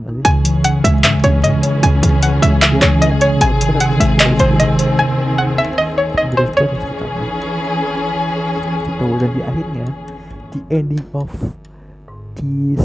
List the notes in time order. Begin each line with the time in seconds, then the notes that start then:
0.25 C#2 C#3 E3 C#4 G#4 G#5, closed hi-hat
0.45 E3, closed hi-hat
0.65 C#3 F#5, closed hi-hat
0.84 C#2 G#3 E5, closed hi-hat
1.04 G#2 C#3 E5, clap, closed hi-hat
1.14 C#2
1.24 C#2 C#4 C#5, closed hi-hat
1.43 G#2 C#3 D#5, closed hi-hat
1.53 C#2
1.63 C#5, closed hi-hat
1.83 C#2 C#3 G#5, closed hi-hat
2.03 C#2 E3, closed hi-hat
2.22 C#3 F#5, closed hi-hat
2.42 C#2 G#3 E5, closed hi-hat
2.62 C#3 E5, clap, closed hi-hat
2.81 C#2 C#4 C#5, clap, closed hi-hat
3.01 C#3 D#5, closed hi-hat
3.21 C#5, closed hi-hat
3.41 G#1 C3 D#3 C4 G#5, closed hi-hat
3.61 D#3, closed hi-hat
3.80 C3 F#5, closed hi-hat
4.00 G#1 G#3 E5, closed hi-hat
4.20 C3 D#5, clap, closed hi-hat
4.39 G#1 C4 C5, closed hi-hat
4.59 C3 D#5, closed hi-hat
4.79 C5, closed hi-hat
4.99 G#5
5.38 F#5
5.58 E5
5.78 D#5
5.98 C#5
6.17 D#5
6.37 C5
6.57 E3 C#4 G#4 C#5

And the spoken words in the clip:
nggak sih ya punya menurutku ratingnya 10 dari 10 10 dari 10 ada ceritanya. Gitu. Dan di akhirnya di ending of the